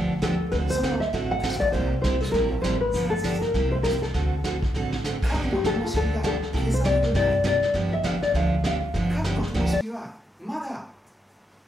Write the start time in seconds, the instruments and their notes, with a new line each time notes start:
Already playing: upright bass D2, steel-string acoustic guitar D3 F3 B3 D4 G4
0.22 steel-string acoustic guitar D3 F3 B3 D4 G4, nylon-string guitar A4, kick, snare, hi-hat pedal
0.52 upright bass D2, steel-string acoustic guitar D3 A3 C4 F#4 A4, nylon-string guitar B4, brush sweep, kick, snare
0.70 nylon-string guitar C5
0.83 steel-string acoustic guitar D3 A3 C4 F#4 A4, kick, snare, hi-hat pedal
1.00 nylon-string guitar E5, snare
1.13 upright bass A1, steel-string acoustic guitar D3 A3 C4 F#4 A4, brush sweep, kick, snare
1.31 nylon-string guitar F#5
1.43 steel-string acoustic guitar D3 A3 C4 F#4 A4, kick, snare, hi-hat pedal
1.60 nylon-string guitar D5, kick
1.72 upright bass C2, steel-string acoustic guitar C3 G3 A#3 E4 G4, nylon-string guitar C5, brush sweep, kick, snare
2.02 upright bass C2, steel-string acoustic guitar C3 G3 A#3 E4 G4, nylon-string guitar C5, kick, snare, hi-hat pedal
2.21 nylon-string guitar A4, snare
2.32 upright bass A#1, steel-string acoustic guitar C3 G3 A#3 E4 G4, nylon-string guitar A#4, brush sweep, kick, snare
2.62 upright bass A1, steel-string acoustic guitar C3 G3 A#3 E4 G4, nylon-string guitar C5, kick, snare, hi-hat pedal
2.81 nylon-string guitar B4
2.94 upright bass G1, steel-string acoustic guitar D3 F3 B3 D4 G4, brush sweep, kick, snare
3.10 nylon-string guitar A4
3.24 steel-string acoustic guitar D3 F3 B3 D4 G4, kick, snare, hi-hat pedal
3.41 nylon-string guitar A#4, snare
3.54 upright bass C2, steel-string acoustic guitar C3 G3 A#3 E4 G4, brush sweep, kick, snare
3.71 nylon-string guitar C5
3.83 steel-string acoustic guitar C3 G3 A#3 E4 G4, nylon-string guitar A#4, kick, snare, hi-hat pedal
4.02 nylon-string guitar A4, snare
4.14 upright bass D2, steel-string acoustic guitar D3 A3 C4 F#4 A4, brush sweep, kick, snare
4.44 steel-string acoustic guitar D3 A3 C4 F#4 A4, kick, snare, hi-hat pedal
4.62 kick, snare
4.74 upright bass A1, steel-string acoustic guitar D3 A3 C4 F#4 A4, snare
4.92 snare
5.04 steel-string acoustic guitar D3 A3 C4 F#4 A4, snare, hi-hat pedal
5.22 kick, crash
5.34 upright bass G1, steel-string acoustic guitar D3 F3 B3 D4 G4, brush sweep, kick, snare
5.52 nylon-string guitar G4
5.64 steel-string acoustic guitar D3 F3 B3 D4 G4, nylon-string guitar A4, kick, snare, hi-hat pedal
5.84 nylon-string guitar F4
5.94 upright bass D2, steel-string acoustic guitar D3 F3 B3 D4 G4, nylon-string guitar A4, brush sweep, kick, snare
6.23 steel-string acoustic guitar D3 F3 B3 D4 G4, nylon-string guitar A4, kick, snare, hi-hat pedal
6.43 snare
6.53 upright bass C2, steel-string acoustic guitar C3 G3 A#3 E4 G4, brush sweep, kick, snare
6.74 nylon-string guitar C5
6.84 steel-string acoustic guitar C3 G3 A#3 E4 G4, nylon-string guitar D5, kick, snare, hi-hat pedal
7.03 nylon-string guitar A#4, snare
7.14 upright bass G2, steel-string acoustic guitar C3 G3 A#3 E4 G4, nylon-string guitar D5, brush sweep, kick, snare
7.44 steel-string acoustic guitar C3 G3 A#3 E4 G4, nylon-string guitar D5, kick, snare, hi-hat pedal
7.62 snare
7.74 upright bass G1, steel-string acoustic guitar D3 F3 B3 D4 G4, brush sweep, kick, snare
7.93 nylon-string guitar E5
8.04 steel-string acoustic guitar D3 F3 B3 D4 G4, nylon-string guitar F5, kick, snare, hi-hat pedal
8.22 nylon-string guitar D5, snare
8.34 upright bass D2, steel-string acoustic guitar D3 F3 B3 D4 G4, nylon-string guitar F5, brush sweep, kick, snare
8.64 steel-string acoustic guitar D3 F3 B3 D4 G4, nylon-string guitar F5, kick, snare, hi-hat pedal
8.94 upright bass G1, steel-string acoustic guitar D3 F3 B3 D4 G4, brush sweep, kick, snare
9.24 steel-string acoustic guitar D3 F3 B3 D4 G4, kick, snare, hi-hat pedal
9.43 snare
9.54 upright bass D2, steel-string acoustic guitar D3 F3 B3 D4 G4, brush sweep, kick, snare
9.73 nylon-string guitar D5